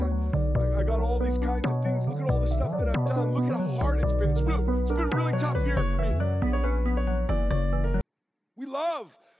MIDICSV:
0, 0, Header, 1, 4, 480
1, 0, Start_track
1, 0, Key_signature, 2, "minor"
1, 0, Tempo, 434783
1, 608, Time_signature, 4, 2, 24, 8
1, 8843, End_track
2, 0, Start_track
2, 0, Title_t, "Grand piano"
2, 0, Program_c, 0, 0
2, 17, Note_on_c, 0, 73, 84
2, 348, Note_off_c, 0, 73, 0
2, 370, Note_on_c, 0, 74, 86
2, 561, Note_off_c, 0, 74, 0
2, 613, Note_on_c, 0, 74, 104
2, 956, Note_off_c, 0, 74, 0
2, 977, Note_on_c, 0, 70, 79
2, 1308, Note_off_c, 0, 70, 0
2, 1330, Note_on_c, 0, 71, 89
2, 1781, Note_off_c, 0, 71, 0
2, 1812, Note_on_c, 0, 73, 86
2, 2487, Note_off_c, 0, 73, 0
2, 2531, Note_on_c, 0, 74, 100
2, 2721, Note_off_c, 0, 74, 0
2, 2771, Note_on_c, 0, 76, 81
2, 2961, Note_off_c, 0, 76, 0
2, 3011, Note_on_c, 0, 74, 87
2, 3355, Note_off_c, 0, 74, 0
2, 3374, Note_on_c, 0, 73, 84
2, 3465, Note_off_c, 0, 73, 0
2, 3491, Note_on_c, 0, 71, 83
2, 3835, Note_off_c, 0, 71, 0
2, 3858, Note_on_c, 0, 73, 76
2, 4188, Note_off_c, 0, 73, 0
2, 4206, Note_on_c, 0, 74, 74
2, 4398, Note_off_c, 0, 74, 0
2, 4446, Note_on_c, 0, 74, 103
2, 4792, Note_off_c, 0, 74, 0
2, 4814, Note_on_c, 0, 70, 77
2, 5146, Note_off_c, 0, 70, 0
2, 5168, Note_on_c, 0, 71, 80
2, 5360, Note_off_c, 0, 71, 0
2, 5407, Note_on_c, 0, 70, 91
2, 5599, Note_off_c, 0, 70, 0
2, 5651, Note_on_c, 0, 71, 72
2, 5841, Note_off_c, 0, 71, 0
2, 5887, Note_on_c, 0, 73, 80
2, 6079, Note_off_c, 0, 73, 0
2, 6124, Note_on_c, 0, 71, 84
2, 6317, Note_off_c, 0, 71, 0
2, 6370, Note_on_c, 0, 73, 98
2, 6560, Note_off_c, 0, 73, 0
2, 6609, Note_on_c, 0, 76, 73
2, 6800, Note_off_c, 0, 76, 0
2, 6845, Note_on_c, 0, 74, 77
2, 7192, Note_off_c, 0, 74, 0
2, 7211, Note_on_c, 0, 73, 83
2, 7303, Note_off_c, 0, 73, 0
2, 7325, Note_on_c, 0, 71, 80
2, 7672, Note_off_c, 0, 71, 0
2, 7696, Note_on_c, 0, 73, 82
2, 8027, Note_off_c, 0, 73, 0
2, 8048, Note_on_c, 0, 74, 91
2, 8240, Note_off_c, 0, 74, 0
2, 8286, Note_on_c, 0, 74, 109
2, 8632, Note_off_c, 0, 74, 0
2, 8654, Note_on_c, 0, 70, 76
2, 8843, Note_off_c, 0, 70, 0
2, 8843, End_track
3, 0, Start_track
3, 0, Title_t, "Synth pluck"
3, 0, Program_c, 1, 84
3, 0, Note_on_c, 1, 50, 82
3, 0, Note_on_c, 1, 54, 82
3, 0, Note_on_c, 1, 59, 87
3, 0, Note_on_c, 1, 62, 83
3, 116, Note_off_c, 1, 54, 0
3, 129, Note_off_c, 1, 50, 0
3, 129, Note_on_c, 1, 54, 90
3, 369, Note_on_c, 1, 50, 75
3, 608, Note_on_c, 1, 47, 91
3, 837, Note_off_c, 1, 50, 0
3, 849, Note_off_c, 1, 62, 0
3, 850, Note_on_c, 1, 50, 81
3, 1073, Note_off_c, 1, 54, 0
3, 1086, Note_on_c, 1, 54, 79
3, 1090, Note_off_c, 1, 59, 0
3, 1329, Note_on_c, 1, 59, 99
3, 1565, Note_on_c, 1, 62, 89
3, 1795, Note_off_c, 1, 59, 0
3, 1808, Note_off_c, 1, 47, 0
3, 1808, Note_on_c, 1, 59, 83
3, 2035, Note_off_c, 1, 54, 0
3, 2048, Note_on_c, 1, 54, 96
3, 2049, Note_off_c, 1, 50, 0
3, 2287, Note_on_c, 1, 50, 78
3, 2527, Note_on_c, 1, 47, 90
3, 2753, Note_off_c, 1, 50, 0
3, 2766, Note_on_c, 1, 50, 78
3, 2767, Note_off_c, 1, 62, 0
3, 2996, Note_off_c, 1, 54, 0
3, 3008, Note_off_c, 1, 59, 0
3, 3010, Note_on_c, 1, 54, 75
3, 3250, Note_on_c, 1, 59, 92
3, 3490, Note_on_c, 1, 62, 81
3, 3715, Note_off_c, 1, 59, 0
3, 3727, Note_off_c, 1, 47, 0
3, 3728, Note_on_c, 1, 59, 79
3, 3956, Note_off_c, 1, 54, 0
3, 3967, Note_off_c, 1, 50, 0
3, 3969, Note_on_c, 1, 54, 90
3, 4209, Note_on_c, 1, 50, 78
3, 4449, Note_on_c, 1, 47, 94
3, 4676, Note_off_c, 1, 50, 0
3, 4689, Note_off_c, 1, 62, 0
3, 4689, Note_on_c, 1, 50, 81
3, 4917, Note_off_c, 1, 54, 0
3, 4928, Note_off_c, 1, 59, 0
3, 4930, Note_on_c, 1, 54, 81
3, 5166, Note_on_c, 1, 59, 97
3, 5408, Note_on_c, 1, 62, 84
3, 5637, Note_off_c, 1, 59, 0
3, 5649, Note_off_c, 1, 47, 0
3, 5650, Note_on_c, 1, 59, 83
3, 5873, Note_off_c, 1, 54, 0
3, 5886, Note_on_c, 1, 54, 95
3, 5889, Note_off_c, 1, 50, 0
3, 6129, Note_on_c, 1, 50, 73
3, 6366, Note_on_c, 1, 49, 88
3, 6367, Note_off_c, 1, 54, 0
3, 6368, Note_off_c, 1, 50, 0
3, 6368, Note_off_c, 1, 62, 0
3, 6369, Note_off_c, 1, 59, 0
3, 6608, Note_on_c, 1, 52, 72
3, 6846, Note_on_c, 1, 54, 83
3, 7089, Note_on_c, 1, 59, 98
3, 7329, Note_on_c, 1, 61, 86
3, 7556, Note_off_c, 1, 59, 0
3, 7567, Note_off_c, 1, 49, 0
3, 7569, Note_on_c, 1, 59, 86
3, 7795, Note_off_c, 1, 54, 0
3, 7808, Note_off_c, 1, 52, 0
3, 7809, Note_on_c, 1, 54, 97
3, 8048, Note_on_c, 1, 52, 78
3, 8289, Note_on_c, 1, 49, 93
3, 8517, Note_off_c, 1, 52, 0
3, 8529, Note_off_c, 1, 61, 0
3, 8530, Note_on_c, 1, 52, 78
3, 8755, Note_off_c, 1, 54, 0
3, 8769, Note_off_c, 1, 59, 0
3, 8769, Note_on_c, 1, 54, 82
3, 8843, Note_off_c, 1, 49, 0
3, 8843, Note_off_c, 1, 52, 0
3, 8843, Note_off_c, 1, 54, 0
3, 8843, End_track
4, 0, Start_track
4, 0, Title_t, "808-style bass"
4, 0, Program_c, 2, 38
4, 0, Note_on_c, 2, 38, 102
4, 330, Note_off_c, 2, 38, 0
4, 369, Note_on_c, 2, 35, 100
4, 599, Note_off_c, 2, 35, 0
4, 609, Note_on_c, 2, 35, 110
4, 1764, Note_off_c, 2, 35, 0
4, 1809, Note_on_c, 2, 47, 106
4, 2289, Note_on_c, 2, 50, 96
4, 2305, Note_off_c, 2, 47, 0
4, 2516, Note_off_c, 2, 50, 0
4, 2528, Note_on_c, 2, 35, 105
4, 2896, Note_on_c, 2, 54, 98
4, 2912, Note_off_c, 2, 35, 0
4, 3072, Note_on_c, 2, 35, 104
4, 3089, Note_off_c, 2, 54, 0
4, 3240, Note_off_c, 2, 35, 0
4, 3248, Note_on_c, 2, 47, 105
4, 3856, Note_on_c, 2, 54, 99
4, 3872, Note_off_c, 2, 47, 0
4, 4033, Note_on_c, 2, 47, 99
4, 4049, Note_off_c, 2, 54, 0
4, 4200, Note_off_c, 2, 47, 0
4, 4208, Note_on_c, 2, 35, 103
4, 4439, Note_off_c, 2, 35, 0
4, 4448, Note_on_c, 2, 35, 111
4, 5604, Note_off_c, 2, 35, 0
4, 5648, Note_on_c, 2, 47, 100
4, 6129, Note_on_c, 2, 34, 94
4, 6145, Note_off_c, 2, 47, 0
4, 6356, Note_off_c, 2, 34, 0
4, 6368, Note_on_c, 2, 30, 107
4, 6735, Note_on_c, 2, 42, 99
4, 6752, Note_off_c, 2, 30, 0
4, 7070, Note_off_c, 2, 42, 0
4, 7088, Note_on_c, 2, 34, 106
4, 8010, Note_off_c, 2, 34, 0
4, 8048, Note_on_c, 2, 30, 102
4, 8279, Note_off_c, 2, 30, 0
4, 8288, Note_on_c, 2, 30, 110
4, 8843, Note_off_c, 2, 30, 0
4, 8843, End_track
0, 0, End_of_file